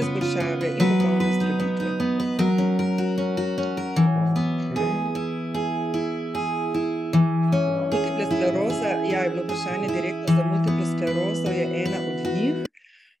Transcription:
0.00 0.89 C#3 medium
0.00 0.39 B3 medium
0.00 0.20 F4 medium
0.00 0.60 B4 medium
0.21 0.88 F4 medium
0.40 0.88 B3 medium
0.61 0.79 B4 medium
0.80 2.38 F#3 medium
0.80 1.19 B4 medium
1.00 1.58 B3 medium
1.20 2.18 B4 medium
1.40 1.79 D#4 medium
1.60 1.98 B3 medium
1.80 2.47 D#4 medium
2.00 2.47 B3 medium
2.20 2.39 B4 medium
2.39 4.79 F#3 medium
2.39 2.78 A#4 medium
2.58 3.16 C#4 medium
2.79 3.76 A#4 medium
2.98 3.37 F#4 medium
3.18 3.56 C#4 medium
3.37 4.79 F#4 medium
3.58 4.05 C#4 medium
3.77 4.05 A#4 medium
3.96 7.13 E3 medium
4.36 7.20 B3 medium
4.76 5.54 G#4 medium
5.15 5.93 E4 medium
5.54 6.34 G#4 medium
5.94 6.74 E4 medium
6.35 7.91 G#4 medium
6.74 8.30 E4 medium
7.13 10.27 E3 medium
7.52 10.36 C#4 medium
7.92 8.69 G#4 medium
8.31 9.09 E4 medium
8.70 9.48 G#4 medium
9.10 9.88 E4 medium
9.49 10.36 G#4 medium
9.88 11.46 E4 medium
10.27 12.66 E3 medium
10.67 12.66 B3 medium
11.07 11.85 B4 medium
11.46 12.24 F#4 medium
11.85 12.65 B4 medium
12.25 12.66 F#4 medium

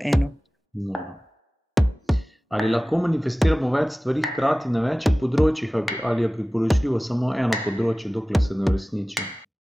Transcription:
0.13 kick loud
0.95 finger snap medium
1.77 kick loud
2.09 kick medium
2.59 finger snap medium
3.42 kick loud
4.24 finger snap medium
5.06 kick loud
5.38 kick medium
5.88 finger snap medium
6.70 kick loud
7.53 finger snap medium
8.35 kick loud
8.67 kick medium
9.17 finger snap medium

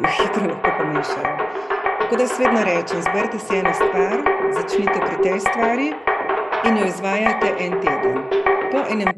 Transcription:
0.04 bombo rim medium
0.04 djembe slap medium
0.04 djembe tone medium
0.19 bombo low loud
0.19 cowbell medium
0.19 djembe slap loud
0.19 djembe slap soft
0.19 djembe bass medium
0.34 bombo rim soft
0.34 djembe slap medium
0.49 djembe slap medium
0.49 djembe tone medium
0.64 bombo rim medium
0.64 cowbell medium
0.64 djembe slap medium
0.64 djembe slap soft
0.79 bombo low medium
0.79 djembe slap medium
0.95 bombo rim soft
0.95 cowbell medium
0.95 djembe slap medium
0.95 djembe slap loud
0.95 djembe tone medium
1.09 djembe slap medium
1.09 djembe bass medium
1.25 bombo rim medium
1.39 bombo low medium
1.39 cowbell medium
1.39 djembe slap medium
1.39 djembe tone medium
1.54 djembe slap soft
1.54 djembe slap medium
1.70 cowbell soft
1.70 djembe slap loud
1.84 bombo rim medium
1.84 djembe slap medium
1.84 djembe tone medium
1.99 bombo low medium
1.99 cowbell medium
1.99 djembe bass medium
1.99 shekere medium
2.14 bombo rim soft
2.14 djembe slap medium
2.30 djembe slap medium
2.30 djembe tone medium
2.45 bombo rim medium
2.45 cowbell medium
2.45 djembe slap loud
2.60 bombo low medium
2.60 djembe slap medium
2.75 cowbell medium
2.75 djembe slap medium
2.75 djembe tone medium
2.90 bombo rim soft
2.90 djembe slap medium
2.90 djembe bass medium
2.90 shekere medium
3.06 bombo rim medium
3.06 djembe slap medium
3.20 bombo low loud
3.20 cowbell medium
3.20 djembe slap medium
3.20 djembe tone medium
3.50 bombo rim soft
3.50 cowbell medium
3.50 djembe tone loud
3.65 bombo rim medium
3.65 djembe slap medium
3.65 djembe tone medium
3.65 shekere soft
3.81 bombo low loud
3.81 cowbell medium
3.81 djembe bass medium
3.81 shekere medium
3.96 bombo rim soft
3.96 djembe tone loud
4.11 djembe slap medium
4.11 djembe tone medium
4.26 bombo rim medium
4.26 cowbell medium
4.26 djembe bass medium
4.40 bombo low medium
4.40 djembe tone loud
4.56 cowbell medium
4.56 djembe slap medium
4.56 djembe tone medium
4.71 bombo rim soft
4.71 djembe bass medium
4.71 shekere medium
4.87 bombo rim medium
4.87 djembe tone loud
5.02 bombo low loud
5.02 cowbell medium
5.02 djembe slap medium
5.04 djembe slap medium
5.18 djembe bass medium
5.32 bombo rim soft
5.32 cowbell medium
5.46 bombo rim medium
5.46 djembe slap medium
5.46 djembe tone medium
5.46 shekere soft
5.61 bombo low loud
5.61 cowbell medium
5.61 djembe bass medium
5.61 shekere medium
5.78 bombo rim soft
5.92 djembe slap medium
5.92 djembe tone medium
6.07 bombo rim medium
6.07 cowbell medium
6.07 djembe slap loud
6.21 bombo low loud
6.29 djembe slap loud
6.37 cowbell medium
6.37 djembe slap medium
6.37 djembe tone medium
6.51 bombo rim soft
6.51 djembe slap loud
6.51 djembe bass medium
6.51 shekere medium
6.66 bombo rim medium
6.81 bombo low loud
6.81 cowbell soft
6.81 djembe slap medium
6.81 djembe tone medium
7.12 bombo rim soft
7.12 cowbell soft
7.26 bombo rim medium
7.26 djembe slap medium
7.26 djembe tone medium
7.26 shekere soft
7.41 bombo rim soft
7.41 bombo low loud
7.41 cowbell medium
7.41 djembe tone loud
7.41 djembe bass medium
7.41 shekere medium
7.57 shekere soft
7.72 bombo rim soft
7.72 djembe slap medium
7.72 djembe tone loud
7.72 djembe tone medium
7.87 bombo rim medium
7.87 cowbell soft
7.87 djembe slap soft
8.01 bombo low loud
8.01 djembe tone loud
8.16 bombo rim soft
8.16 cowbell soft
8.16 djembe slap medium
8.16 djembe tone medium
8.31 bombo rim soft
8.31 djembe tone loud
8.31 djembe bass medium
8.31 shekere medium
8.46 bombo rim medium
8.46 djembe tone loud
8.61 bombo low loud
8.61 djembe slap medium
8.61 djembe tone medium
8.76 djembe slap loud
8.76 shekere soft
8.91 cowbell soft
8.91 djembe slap soft
9.07 bombo rim medium
9.07 djembe slap medium
9.07 djembe tone medium
9.07 shekere soft

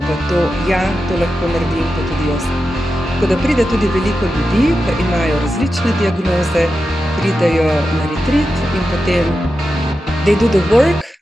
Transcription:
0.00 0.13 D2 loud
0.00 0.18 D3 medium
0.00 0.19 A3 medium
0.00 0.19 D4 loud
0.19 0.45 D2 medium
0.19 0.50 D3 medium
0.19 0.51 A3 medium
0.19 0.51 D4 medium
0.51 0.77 F1 medium
0.51 0.83 F2 medium
0.51 0.83 C3 loud
0.51 0.84 F3 loud
0.83 1.09 F1 medium
0.83 1.15 F2 medium
0.83 1.14 C3 medium
0.83 1.16 F3 medium
1.15 1.41 F1 loud
1.15 1.46 F2 medium
1.15 1.46 C3 medium
1.15 1.48 F3 loud
1.47 1.73 F1 medium
1.47 1.78 F2 medium
1.47 1.79 C3 medium
1.47 1.80 F3 medium
1.79 2.04 F1 loud
1.79 2.09 F2 medium
1.79 2.10 C3 loud
1.79 2.11 F3 loud
2.10 2.36 F1 medium
2.10 2.41 F2 medium
2.10 2.42 C3 medium
2.10 2.42 F3 medium
2.42 2.68 F1 loud
2.42 2.73 F2 loud
2.42 2.74 C3 loud
2.42 2.74 F3 loud
2.75 3.00 F1 medium
2.75 3.05 F2 medium
2.75 3.06 C3 medium
2.75 3.06 F3 medium
3.06 3.32 F1 loud
3.06 3.37 F2 medium
3.06 3.37 C3 medium
3.06 3.37 F3 loud
3.38 3.64 F1 medium
3.38 3.69 F2 medium
3.38 3.69 C3 loud
3.38 3.70 F3 loud
3.70 3.96 F1 loud
3.70 4.01 F2 loud
3.70 4.02 C3 medium
3.70 4.02 F3 loud
4.02 4.28 F1 loud
4.02 4.33 F2 medium
4.02 4.33 C3 medium
4.02 4.33 F3 medium
4.34 4.61 A#1 loud
4.34 4.96 A#2 loud
4.34 4.97 D3 loud
4.34 4.82 F3 loud
4.34 4.82 A#3 loud
4.34 4.81 D4 loud
4.67 4.93 A#1 loud
4.81 4.98 F3 medium
4.81 4.99 A#3 medium
4.81 4.99 D4 medium
4.98 5.50 A#1 loud
4.98 5.62 A#2 loud
4.98 5.28 D3 loud
4.98 5.28 F3 loud
4.98 5.29 A#3 loud
4.98 5.29 D4 medium
5.29 5.45 D3 medium
5.29 5.45 F3 medium
5.29 5.45 A#3 medium
5.29 5.44 D4 medium
5.45 muted overdriven electric guitar stroke medium
5.62 6.14 F2 loud
5.77 5.92 F3 medium
5.77 5.93 A#3 medium
5.77 5.94 D4 medium
5.93 6.09 D3 medium
5.93 6.09 F3 medium
5.93 6.08 A#3 medium
5.93 6.08 D4 medium
6.09 muted overdriven electric guitar stroke medium
6.25 6.51 D#2 medium
6.25 6.87 D#3 loud
6.25 6.73 G3 loud
6.25 6.72 A#3 loud
6.25 6.72 D#4 medium
6.58 6.83 D#2 medium
6.73 6.88 G3 medium
6.73 6.88 A#3 medium
6.73 6.90 D#4 medium
6.88 7.15 D#2 loud
6.88 7.19 D#3 loud
6.88 7.20 G3 loud
6.88 7.20 A#3 loud
6.88 7.22 D#4 loud
7.21 7.47 A#2 loud
7.21 7.69 D#3 medium
7.21 7.36 G3 medium
7.21 7.36 A#3 medium
7.21 7.37 D#4 loud
7.37 muted overdriven electric guitar stroke medium
7.52 8.04 E2 loud
7.68 7.83 G3 medium
7.68 7.83 A#3 medium
7.68 7.85 D#4 medium
7.83 8.14 D#3 medium
7.83 7.99 G3 medium
7.83 7.99 A#3 medium
7.83 7.99 D#4 medium
8.00 muted overdriven electric guitar stroke medium
8.15 8.42 F1 loud
8.15 8.78 F2 medium
8.15 8.79 C3 loud
8.15 8.64 D#3 loud
8.15 8.63 A3 loud
8.15 8.63 D#4 loud
8.49 8.75 F1 loud
8.63 8.79 D#3 medium
8.63 8.80 A3 medium
8.63 8.81 D#4 medium
8.79 9.32 F1 loud
8.79 9.44 F2 loud
8.79 9.11 C3 medium
8.79 9.12 D#3 loud
8.79 9.12 A3 loud
8.79 9.12 D#4 loud
9.12 9.28 C3 medium
9.12 9.28 D#3 medium
9.12 9.27 A3 medium
9.12 9.27 D#4 medium
9.28 muted overdriven electric guitar stroke medium
9.44 9.96 D2 loud
9.60 9.75 D#3 medium
9.60 9.75 A3 medium
9.60 9.76 D#4 medium
9.75 9.92 C3 medium
9.75 9.91 D#3 medium
9.75 9.91 A3 medium
9.75 9.91 D#4 medium
9.92 muted overdriven electric guitar stroke medium
10.07 10.34 D#2 loud
10.07 10.70 D#3 loud
10.07 10.55 G3 medium
10.07 10.56 A#3 loud
10.07 10.54 D#4 loud
10.40 10.66 D#2 loud
10.55 10.70 G3 medium
10.55 10.72 A#3 medium
10.55 10.72 D#4 medium
10.71 10.98 D#2 loud
10.71 11.01 D#3 loud
10.71 11.01 G3 loud
10.71 11.01 A#3 loud
10.71 11.01 D#4 loud

